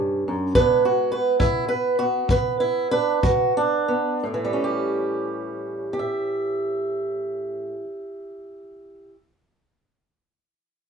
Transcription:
0, 0, Header, 1, 3, 480
1, 0, Start_track
1, 0, Tempo, 840336
1, 317, Time_signature, 4, 2, 24, 8
1, 804, Tempo, 916031
1, 1764, Tempo, 1003344
1, 2244, Tempo, 1038062
1, 5319, End_track
2, 0, Start_track
2, 0, Title_t, "Steel-string acoustic guitar"
2, 0, Program_c, 0, 25
2, 0, Note_on_c, 0, 43, 68
2, 0, Note_on_c, 0, 61, 52
2, 156, Note_off_c, 0, 43, 0
2, 159, Note_on_c, 0, 42, 66
2, 301, Note_off_c, 0, 61, 0
2, 315, Note_on_c, 0, 71, 121
2, 320, Note_off_c, 0, 42, 0
2, 325, Note_on_c, 0, 40, 75
2, 327, Note_on_c, 0, 56, 55
2, 330, Note_on_c, 0, 59, 55
2, 338, Note_on_c, 0, 62, 58
2, 476, Note_off_c, 0, 71, 0
2, 484, Note_off_c, 0, 62, 0
2, 486, Note_on_c, 0, 66, 90
2, 638, Note_on_c, 0, 71, 91
2, 644, Note_off_c, 0, 66, 0
2, 773, Note_off_c, 0, 40, 0
2, 795, Note_off_c, 0, 71, 0
2, 797, Note_on_c, 0, 64, 94
2, 801, Note_off_c, 0, 56, 0
2, 807, Note_on_c, 0, 56, 69
2, 947, Note_off_c, 0, 64, 0
2, 949, Note_on_c, 0, 71, 92
2, 1106, Note_off_c, 0, 59, 0
2, 1108, Note_on_c, 0, 66, 95
2, 1109, Note_off_c, 0, 71, 0
2, 1112, Note_on_c, 0, 59, 49
2, 1239, Note_off_c, 0, 56, 0
2, 1263, Note_on_c, 0, 40, 60
2, 1268, Note_off_c, 0, 66, 0
2, 1274, Note_on_c, 0, 71, 97
2, 1427, Note_off_c, 0, 71, 0
2, 1430, Note_on_c, 0, 64, 95
2, 1591, Note_off_c, 0, 64, 0
2, 1593, Note_on_c, 0, 71, 105
2, 1597, Note_on_c, 0, 62, 50
2, 1725, Note_off_c, 0, 40, 0
2, 1758, Note_off_c, 0, 62, 0
2, 1758, Note_on_c, 0, 56, 64
2, 1760, Note_on_c, 0, 66, 88
2, 1762, Note_off_c, 0, 71, 0
2, 1918, Note_off_c, 0, 66, 0
2, 1922, Note_on_c, 0, 62, 95
2, 2066, Note_off_c, 0, 59, 0
2, 2072, Note_on_c, 0, 59, 51
2, 2207, Note_off_c, 0, 56, 0
2, 2222, Note_off_c, 0, 59, 0
2, 2240, Note_on_c, 0, 45, 70
2, 2245, Note_off_c, 0, 62, 0
2, 2288, Note_on_c, 0, 52, 64
2, 2338, Note_on_c, 0, 55, 66
2, 2377, Note_on_c, 0, 61, 60
2, 2427, Note_on_c, 0, 67, 62
2, 3023, Note_off_c, 0, 55, 0
2, 3025, Note_off_c, 0, 67, 0
2, 3025, Note_on_c, 0, 67, 72
2, 3053, Note_on_c, 0, 76, 66
2, 3858, Note_off_c, 0, 45, 0
2, 3907, Note_off_c, 0, 52, 0
2, 3996, Note_off_c, 0, 61, 0
2, 4487, Note_off_c, 0, 67, 0
2, 4515, Note_off_c, 0, 76, 0
2, 5319, End_track
3, 0, Start_track
3, 0, Title_t, "Drums"
3, 315, Note_on_c, 9, 36, 71
3, 372, Note_off_c, 9, 36, 0
3, 800, Note_on_c, 9, 36, 70
3, 852, Note_off_c, 9, 36, 0
3, 1267, Note_on_c, 9, 36, 69
3, 1319, Note_off_c, 9, 36, 0
3, 1761, Note_on_c, 9, 36, 74
3, 1809, Note_off_c, 9, 36, 0
3, 5319, End_track
0, 0, End_of_file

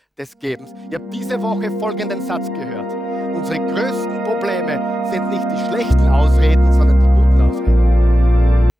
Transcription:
0, 0, Header, 1, 4, 480
1, 0, Start_track
1, 0, Tempo, 500000
1, 8352, End_track
2, 0, Start_track
2, 0, Title_t, "Ambient pad"
2, 0, Program_c, 0, 92
2, 245, Note_on_c, 0, 55, 66
2, 398, Note_on_c, 0, 60, 72
2, 565, Note_on_c, 0, 70, 72
2, 634, Note_on_c, 0, 65, 72
2, 2102, Note_on_c, 0, 75, 70
2, 6490, Note_on_c, 0, 74, 80
2, 6669, Note_off_c, 0, 75, 0
2, 6910, Note_on_c, 0, 69, 77
2, 7098, Note_off_c, 0, 70, 0
2, 8352, Note_off_c, 0, 55, 0
2, 8352, Note_off_c, 0, 60, 0
2, 8352, Note_off_c, 0, 65, 0
2, 8352, Note_off_c, 0, 69, 0
2, 8352, Note_off_c, 0, 74, 0
2, 8352, End_track
3, 0, Start_track
3, 0, Title_t, "Synth texture"
3, 0, Program_c, 1, 99
3, 244, Note_on_c, 1, 58, 74
3, 8352, Note_off_c, 1, 58, 0
3, 8352, End_track
4, 0, Start_track
4, 0, Title_t, "Analog synth bass"
4, 0, Program_c, 2, 38
4, 5666, Note_on_c, 2, 36, 96
4, 7180, Note_off_c, 2, 36, 0
4, 7361, Note_on_c, 2, 34, 86
4, 8352, Note_off_c, 2, 34, 0
4, 8352, End_track
0, 0, End_of_file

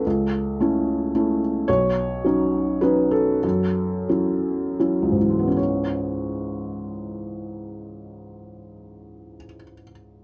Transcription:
0, 0, Header, 1, 2, 480
1, 0, Start_track
1, 0, Key_signature, 4, "minor"
1, 0, Tempo, 546448
1, 44, Time_signature, 3, 2, 24, 8
1, 1965, Tempo, 595829
1, 2925, Tempo, 650759
1, 3405, Tempo, 711744
1, 3885, Tempo, 787402
1, 7205, End_track
2, 0, Start_track
2, 0, Title_t, "Felt piano"
2, 0, Program_c, 0, 0
2, 0, Control_c, 0, 64, 127
2, 0, Note_on_c, 0, 69, 52
2, 56, Note_on_c, 0, 37, 48
2, 58, Control_c, 0, 64, 0
2, 220, Control_c, 0, 64, 127
2, 509, Note_off_c, 0, 37, 0
2, 530, Note_on_c, 0, 57, 35
2, 537, Note_on_c, 0, 61, 34
2, 539, Note_on_c, 0, 64, 39
2, 963, Note_off_c, 0, 57, 0
2, 966, Note_off_c, 0, 61, 0
2, 967, Note_off_c, 0, 64, 0
2, 1009, Note_on_c, 0, 57, 35
2, 1012, Note_on_c, 0, 61, 38
2, 1016, Note_on_c, 0, 64, 41
2, 1230, Note_off_c, 0, 69, 0
2, 1445, Note_off_c, 0, 57, 0
2, 1447, Note_off_c, 0, 61, 0
2, 1449, Note_off_c, 0, 64, 0
2, 1474, Note_on_c, 0, 73, 75
2, 1486, Note_on_c, 0, 35, 44
2, 1487, Control_c, 0, 64, 0
2, 1648, Control_c, 0, 64, 127
2, 1958, Note_off_c, 0, 35, 0
2, 1971, Note_on_c, 0, 54, 37
2, 1980, Note_on_c, 0, 61, 35
2, 1986, Note_on_c, 0, 63, 38
2, 2404, Note_off_c, 0, 54, 0
2, 2408, Note_off_c, 0, 61, 0
2, 2411, Note_off_c, 0, 63, 0
2, 2428, Note_on_c, 0, 71, 65
2, 2434, Note_off_c, 0, 73, 0
2, 2434, Note_on_c, 0, 54, 32
2, 2439, Note_on_c, 0, 61, 36
2, 2444, Note_on_c, 0, 63, 41
2, 2670, Note_on_c, 0, 69, 62
2, 2674, Note_off_c, 0, 71, 0
2, 2894, Note_off_c, 0, 54, 0
2, 2896, Note_off_c, 0, 61, 0
2, 2899, Note_off_c, 0, 63, 0
2, 2931, Note_on_c, 0, 42, 49
2, 2942, Control_c, 0, 64, 0
2, 3065, Control_c, 0, 64, 127
2, 3394, Note_off_c, 0, 42, 0
2, 3414, Note_on_c, 0, 54, 32
2, 3414, Note_on_c, 0, 61, 30
2, 3415, Note_on_c, 0, 64, 33
2, 3863, Note_off_c, 0, 54, 0
2, 3863, Note_off_c, 0, 61, 0
2, 3863, Note_off_c, 0, 64, 0
2, 3887, Note_on_c, 0, 54, 31
2, 3891, Note_on_c, 0, 64, 33
2, 3892, Note_on_c, 0, 61, 28
2, 4026, Note_on_c, 0, 37, 40
2, 4083, Note_on_c, 0, 44, 30
2, 4118, Note_off_c, 0, 69, 0
2, 4142, Note_on_c, 0, 52, 29
2, 4195, Note_on_c, 0, 56, 28
2, 4251, Note_on_c, 0, 59, 33
2, 4293, Note_off_c, 0, 61, 0
2, 4303, Note_on_c, 0, 61, 29
2, 4337, Note_off_c, 0, 54, 0
2, 4339, Note_off_c, 0, 64, 0
2, 4357, Note_on_c, 0, 73, 37
2, 4374, Control_c, 0, 64, 0
2, 4513, Control_c, 0, 64, 127
2, 6668, Note_off_c, 0, 37, 0
2, 6725, Note_off_c, 0, 44, 0
2, 6784, Note_off_c, 0, 52, 0
2, 6836, Note_off_c, 0, 56, 0
2, 6892, Note_off_c, 0, 59, 0
2, 6944, Note_off_c, 0, 61, 0
2, 6999, Note_off_c, 0, 73, 0
2, 7205, End_track
0, 0, End_of_file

